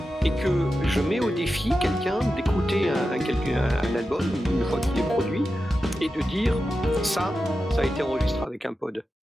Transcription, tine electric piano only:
0.21 0.82 D#3 medium
0.21 0.82 G#3 medium
0.21 0.83 C#4 medium
0.21 0.83 F#4 medium
0.21 0.83 B4 medium
0.96 1.77 D#3 medium
0.96 1.77 G#3 medium
0.96 1.78 C#4 medium
0.96 1.78 F#4 medium
0.96 1.78 C#5 medium
2.45 2.86 D#3 medium
2.45 2.87 G#3 medium
2.45 2.87 C#4 medium
2.45 2.87 F#4 medium
2.45 2.87 A#4 medium
2.95 3.77 D#3 medium
2.95 3.77 G#3 medium
2.95 3.77 C#4 medium
2.95 3.77 F#4 medium
2.95 3.77 G#4 medium
3.71 3.94 G#5 medium
3.96 4.19 E5 medium
4.21 4.44 C#5 medium
4.45 4.86 D#3 medium
4.45 4.87 G#3 medium
4.45 4.87 C#4 medium
4.45 4.87 F#4 medium
4.45 4.87 A#4 medium
4.96 5.77 D#3 medium
4.96 5.77 G#3 medium
4.96 5.78 C#4 medium
4.96 5.78 F#4 medium
4.96 5.78 B4 medium
6.45 6.86 D#3 medium
6.45 6.86 G#3 medium
6.45 6.86 C#4 medium
6.45 6.87 F#4 medium
6.45 6.87 A#4 medium
6.95 7.77 D#3 medium
6.95 7.77 G#3 medium
6.95 7.77 C#4 medium
6.95 7.77 F#4 medium
6.95 7.77 A#4 medium
8.20 8.45 D#3 medium
8.20 8.45 G#3 medium
8.20 8.45 C#4 medium
8.20 8.45 F#4 medium
8.20 8.45 B4 medium

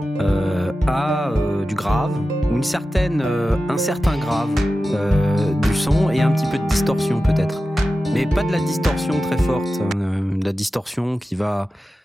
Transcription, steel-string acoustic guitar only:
0.00 0.81 D3 medium
0.00 0.02 D4 medium
0.00 2.15 D4 medium
0.29 1.34 F3 medium
0.81 1.89 D3 medium
1.08 3.23 F4 medium
1.36 2.42 F3 medium
1.89 2.97 D3 medium
2.16 4.30 D4 medium
2.43 3.50 F3 medium
2.97 4.04 D3 medium
3.24 4.09 F4 medium
3.51 4.09 F3 medium
4.04 5.11 D3 medium
4.04 4.83 A4 medium
4.31 6.20 D4 medium
4.58 5.64 G3 medium
4.84 5.96 A4 medium
5.11 5.91 D3 medium
5.64 6.71 G3 medium
5.91 6.17 D#3 medium
6.17 7.25 D#3 medium
6.17 6.97 G4 medium
6.45 8.37 A#3 medium
6.71 7.77 G3 medium
6.98 8.31 G4 medium
7.25 9.16 D#3 medium
7.78 8.31 G3 medium
8.05 8.37 D4 medium
8.31 9.37 F3 medium
8.31 9.11 A4 medium
8.58 8.84 C4 medium
8.85 9.92 C4 medium
9.13 9.93 A4 medium
9.38 9.93 F3 medium

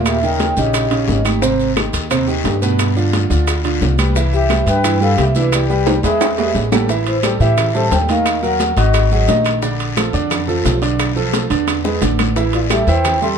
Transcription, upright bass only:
0.00 0.51 D#2 medium
0.57 1.05 A#1 medium
1.08 1.88 G#1 medium
1.93 2.41 D#2 medium
2.44 3.24 G2 medium
3.30 3.78 D2 medium
3.81 4.61 C2 medium
4.66 5.14 G2 medium
5.17 5.98 C2 medium
6.03 6.51 E2 medium
6.55 7.35 A1 medium
7.40 7.88 A2 medium
7.91 8.71 D#2 medium
8.77 9.25 G#1 loud
9.28 10.08 A#1 medium
10.13 10.61 F2 medium
10.65 11.45 B1 loud
11.50 11.98 E2 medium
12.02 12.82 A1 medium
12.87 13.35 E2 medium

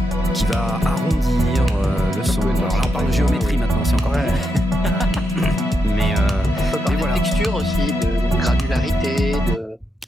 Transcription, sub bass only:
0.11 0.29 E1 loud
0.39 0.48 E1 medium
0.81 0.92 E1 medium
1.11 1.47 E1 loud
1.55 1.90 B1 medium
1.97 2.07 E1 medium
2.41 2.60 E1 loud
2.70 3.14 E1 medium
3.12 3.32 B1 medium
3.41 3.77 E1 loud
3.86 4.21 B1 medium
4.28 4.38 E1 medium
4.72 4.91 E1 loud
5.01 5.10 E1 medium
5.43 5.53 E1 medium
5.72 6.08 E1 loud
6.17 6.51 B1 loud
6.59 6.69 E1 medium
7.03 7.21 E1 loud
7.32 7.41 E1 medium
7.74 7.84 E1 medium
8.03 8.39 E1 loud
8.46 8.82 B1 medium
8.89 8.99 E1 medium
9.34 9.52 E1 loud

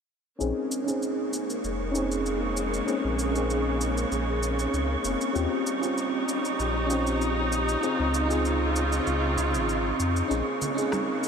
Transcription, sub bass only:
0.40 0.52 A#1 medium
1.64 2.81 F1 medium
3.04 4.05 A#1 medium
4.11 4.67 A#1 medium
4.73 4.96 C#2 medium
5.04 5.16 F1 medium
5.35 5.47 D#2 medium
6.59 7.76 A#1 medium
7.99 9.00 C#2 medium
9.06 9.37 C#2 medium
9.37 9.55 C#2 medium
9.53 9.93 G#1 medium
9.99 10.22 F2 medium
10.30 10.42 A#1 medium

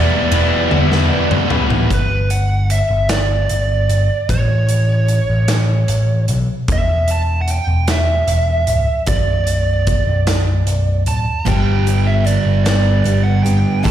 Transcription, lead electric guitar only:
0.00 1.47 D5 loud
1.94 2.33 B4 medium
2.31 2.71 F#5 loud
2.71 3.10 E5 medium
3.10 4.29 D5 medium
4.30 6.25 C#5 medium
6.72 7.11 E5 loud
7.11 7.41 A5 loud
7.41 7.48 F#5 medium
7.51 7.91 G5 medium
7.90 9.08 E5 medium
9.08 11.03 D5 medium
11.08 11.48 A5 medium
11.48 12.09 G5 medium
12.07 12.26 E5 medium
12.26 12.63 D5 medium
12.64 13.27 D5 medium
13.23 13.43 F#5 medium
13.43 13.84 G5 medium
13.84 13.90 A5 loud

